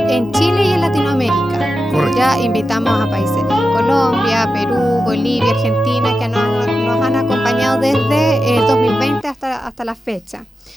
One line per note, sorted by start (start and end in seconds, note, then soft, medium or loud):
0.00 0.33 A2 medium
0.00 0.64 G#3 medium
0.00 0.33 C#4 soft
0.00 0.15 E4 medium
0.00 0.33 E4 medium
0.34 2.84 G#2 medium
0.34 0.95 C#4 medium
0.34 0.96 G#4 loud
0.64 1.27 F3 medium
0.95 1.59 C#4 medium
0.95 1.06 G#4 medium
1.28 2.21 F3 medium
1.28 1.61 F4 medium
1.60 2.54 C#4 medium
1.60 1.75 C#4 medium
1.76 1.91 D#4 medium
1.91 4.43 C4 medium
1.91 2.52 F4 medium
2.23 3.17 F3 medium
2.54 2.86 C#4 medium
2.85 5.39 G#2 medium
2.85 3.49 C#4 medium
2.85 3.50 C5 loud
3.18 3.80 F3 medium
3.49 4.12 C#4 medium
3.49 4.09 A#4 medium
3.81 4.75 F3 medium
4.12 5.07 C#4 medium
4.12 4.77 G#4 medium
4.44 5.46 C4 medium
4.76 5.46 F3 medium
4.76 5.04 F#4 medium
5.08 5.39 C#4 medium
5.39 7.92 A2 medium
5.39 6.02 E4 medium
5.39 6.04 C#5 loud
6.03 6.66 E4 medium
6.03 6.13 A4 loud
6.35 7.29 G#3 medium
6.35 6.68 G#4 medium
6.67 7.60 E4 medium
6.67 7.30 E4 medium
6.98 9.22 C#4 medium
7.29 8.88 G#3 medium
7.29 7.75 E4 medium
7.61 7.92 E4 medium
7.93 9.22 A2 medium
7.93 8.55 E4 medium
7.93 8.57 C#5 loud
8.56 9.19 E4 medium
8.56 8.87 A4 medium
8.88 9.22 G#3 medium
8.88 9.17 G#4 medium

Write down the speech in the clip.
en Chile y en Latinoamérica. correcto. Ya invitamos a países Colombia, Perú, Bolivia, Argentina, que nos, nos han acompañado desde el 2020 hasta, hasta la fecha.